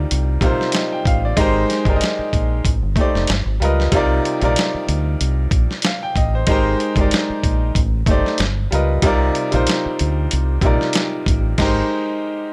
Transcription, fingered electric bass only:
0.12 0.37 C2 loud
0.42 0.56 A#1 medium
1.06 1.32 A1 medium
1.37 1.63 G#1 loud
1.86 1.98 G1 medium
2.19 muted fingered electric bass stroke soft
2.34 2.60 A#1 medium
2.65 2.79 A1 loud
2.82 2.94 G1 medium
3.15 3.27 F1 medium
3.29 3.43 G1 loud
3.45 3.58 G#1 medium
3.61 3.87 C#2 medium
3.93 4.19 C2 loud
4.42 4.54 A#1 medium
4.74 muted fingered electric bass stroke soft
4.89 5.15 D2 medium
5.21 5.47 C2 medium
5.52 5.66 A#1 medium
6.16 6.42 A1 medium
6.48 6.74 G#1 loud
6.96 7.09 G1 medium
7.30 muted fingered electric bass stroke medium
7.44 7.70 A#1 medium
7.76 8.02 A1 loud
8.07 8.21 G1 medium
8.40 8.66 G1 loud
8.72 8.98 C#2 medium
9.03 9.29 C2 medium
9.54 9.65 A#1 medium
9.86 muted fingered electric bass stroke medium
10.01 10.26 D2 medium
10.33 10.58 C2 medium
10.62 10.76 A#1 medium
11.27 11.53 A1 medium
11.59 11.81 G#1 loud

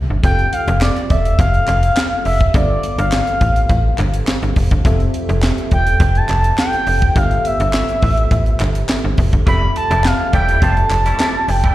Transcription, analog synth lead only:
0.24 0.54 G5 loud
0.53 0.81 F5 loud
0.82 1.12 D5 medium
1.10 1.39 E5 loud
1.39 2.22 F5 loud
2.25 2.56 E5 loud
2.54 2.98 D5 loud
2.99 4.10 F5 loud
5.73 6.19 G5 loud
6.17 6.59 A5 loud
6.59 7.18 G5 loud
7.17 7.47 F5 loud
7.46 9.18 E5 loud
9.48 9.74 B5 loud
9.77 10.07 A5 loud
10.06 10.34 F5 loud
10.34 10.61 G5 loud
10.63 11.51 A5 loud
11.49 11.74 G5 loud

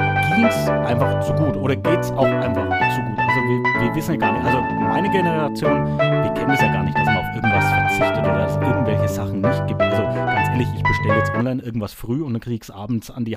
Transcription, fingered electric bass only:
0.00 0.23 G1 loud
0.31 0.50 G2 medium
0.55 0.83 D2 medium
0.89 1.18 G1 loud
1.27 1.45 G1 loud
1.50 1.77 G2 medium
1.84 2.13 B1 loud
2.20 2.39 B2 medium
2.44 2.72 F#2 medium
2.80 3.08 B1 loud
3.16 3.35 B1 medium
3.40 3.68 B2 medium
3.75 4.03 A1 loud
4.11 4.29 A2 medium
4.35 4.62 E2 medium
4.70 4.98 A1 loud
5.06 5.25 A1 loud
5.30 5.57 A2 medium
5.65 5.94 D2 loud
6.01 6.20 D3 medium
6.24 6.52 A1 medium
6.60 6.88 D2 loud
6.96 7.15 D2 medium
7.19 7.47 G#1 medium
7.54 7.83 G1 loud
7.90 8.09 G2 medium
8.14 8.42 D2 medium
8.49 8.78 G1 loud
8.86 9.04 G1 medium
9.09 9.37 G2 medium
9.44 9.73 G1 loud
9.79 9.99 G2 medium
10.04 10.32 B1 medium
10.40 10.68 G1 loud
10.75 10.94 G1 loud
10.99 11.27 G1 medium
11.34 11.41 A1 loud

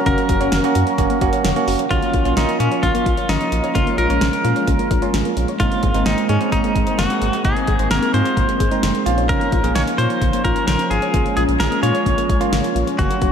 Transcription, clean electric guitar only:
0.06 1.41 A#4 loud
1.91 2.34 F4 medium
2.37 2.60 D#4 medium
2.60 2.84 C#4 medium
2.83 3.31 F4 medium
3.29 3.77 D#4 medium
3.75 3.98 F4 loud
3.98 5.33 A#4 loud
5.60 6.03 F4 medium
6.06 6.28 D#4 medium
6.29 6.51 C#4 medium
6.52 7.00 D#4 medium
6.99 7.42 F#4 medium
7.45 7.88 G#4 loud
7.91 8.14 A#4 loud
8.14 9.02 C5 medium
9.29 9.75 A#4 loud
9.75 9.82 C#5 loud
9.98 10.44 C5 loud
10.44 10.66 A#4 medium
10.67 10.91 A#4 medium
10.90 11.35 G#4 medium
11.37 11.43 G#4 medium
11.60 11.82 A#4 medium
11.83 12.48 C#5 medium
12.99 13.31 F#4 medium

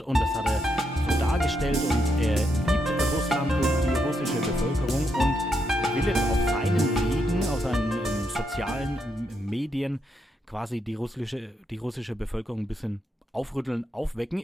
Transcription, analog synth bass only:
0.15 0.27 D2 loud
0.47 0.59 C2 medium
0.96 1.05 D2 medium
1.09 1.50 D2 loud
1.59 1.79 D1 medium
1.90 2.60 D2 loud
2.68 2.80 D2 medium
2.99 3.11 C2 medium
3.48 3.58 D2 medium
3.62 4.03 D2 loud
4.89 5.11 A1 medium
5.20 5.32 G1 medium
5.51 5.64 F1 medium
6.00 6.10 G1 medium
6.15 6.55 G1 loud
6.64 6.84 G2 loud
6.95 7.66 G1 loud
7.73 7.85 G1 medium
8.05 8.17 F1 medium
8.54 8.63 G1 medium
8.68 9.32 G1 loud
9.30 9.43 D1 medium

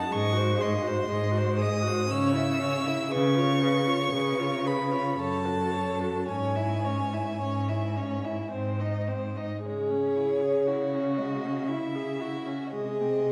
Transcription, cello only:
0.11 0.97 G#2 loud
1.08 1.97 G#2 medium
2.11 2.99 C#3 medium
3.12 4.01 C#3 loud
4.13 5.04 C#3 medium
5.17 6.14 F#2 medium
6.29 7.29 G#2 medium
7.42 8.39 G#2 medium
8.52 9.51 G#2 medium
9.64 12.75 C#3 medium
12.73 13.31 C3 medium

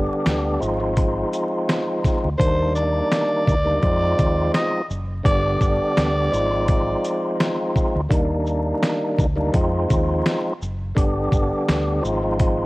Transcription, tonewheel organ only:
0.00 0.60 D3 loud
0.00 0.60 G3 medium
0.00 0.61 B3 medium
0.00 0.61 D4 medium
0.00 0.61 G4 loud
0.59 0.79 F3 medium
0.59 0.79 G#3 medium
0.59 0.80 C4 medium
0.59 0.80 D#4 medium
0.59 0.80 F4 loud
0.80 0.95 F3 medium
0.80 0.95 G#3 medium
0.80 0.96 C4 medium
0.80 0.96 D#4 medium
0.80 0.97 F4 loud
0.96 2.29 F3 medium
0.96 2.29 G#3 medium
0.96 2.29 C4 medium
0.96 2.30 D#4 medium
0.96 2.30 F4 loud
2.38 3.55 D#3 medium
2.38 3.55 G3 medium
2.38 3.55 A#3 medium
2.38 3.55 D4 medium
2.38 3.55 D#4 loud
3.64 3.84 D#3 loud
3.64 3.84 G3 medium
3.64 3.84 A#3 medium
3.64 3.84 D4 medium
3.64 3.82 D#4 loud
3.81 4.81 F3 medium
3.81 4.82 G#3 medium
3.81 4.82 C4 medium
3.81 4.82 D#4 medium
3.81 4.82 F4 loud
5.23 6.32 D3 medium
5.23 6.32 G3 medium
5.23 6.32 B3 medium
5.23 6.32 D4 medium
5.23 6.32 G4 loud
6.31 6.50 F3 loud
6.31 6.51 G#3 medium
6.31 6.51 C4 medium
6.31 6.51 D#4 medium
6.31 6.52 F4 loud
6.51 6.67 F3 medium
6.51 6.67 G#3 medium
6.51 6.67 C4 medium
6.51 6.68 D#4 medium
6.51 6.68 F4 loud
6.68 8.01 F3 medium
6.68 8.01 G#3 medium
6.68 8.01 C4 medium
6.68 8.01 D#4 medium
6.68 8.01 F4 loud
8.09 9.26 D#3 loud
8.09 9.26 G3 medium
8.09 9.26 A#3 medium
8.09 9.26 D4 medium
8.09 9.27 D#4 loud
9.36 9.55 D#3 loud
9.36 9.55 G3 medium
9.36 9.56 A#3 medium
9.36 9.56 D4 medium
9.36 9.53 D#4 loud
9.53 10.53 F3 medium
9.53 10.53 G#3 medium
9.53 10.53 C4 medium
9.53 10.53 D#4 medium
9.53 10.54 F4 loud
10.95 12.03 D3 loud
10.95 12.03 G3 medium
10.95 12.03 B3 medium
10.95 12.04 D4 medium
10.95 12.04 G4 loud
12.02 12.21 F3 loud
12.02 12.22 G#3 medium
12.02 12.22 C4 medium
12.02 12.23 D#4 medium
12.02 12.23 F4 loud
12.23 12.38 F3 medium
12.23 12.38 G#3 medium
12.23 12.39 C4 medium
12.23 12.39 D#4 medium
12.23 12.39 F4 loud
12.39 12.65 F3 medium
12.39 12.65 G#3 medium
12.39 12.65 C4 medium
12.39 12.65 D#4 medium
12.39 12.65 F4 loud

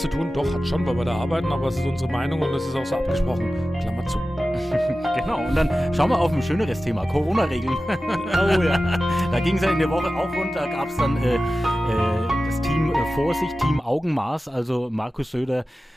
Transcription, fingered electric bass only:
0.00 0.40 F2 medium
0.43 0.90 F1 medium
0.93 1.40 F1 medium
1.43 1.74 G#1 medium
1.76 3.04 F1 medium
3.07 3.54 F1 medium
3.57 4.04 F1 medium
4.06 5.67 C2 medium
5.70 6.18 F1 medium
6.19 6.69 F1 medium
6.69 7.00 G1 medium
7.02 8.30 F1 medium
8.34 8.81 F1 loud
8.84 9.31 F1 medium
9.33 10.94 C2 medium
10.98 11.45 A#1 loud
11.47 11.95 A#1 loud
11.96 12.28 F2 medium
12.29 13.58 A#1 loud
13.62 13.80 C2 loud

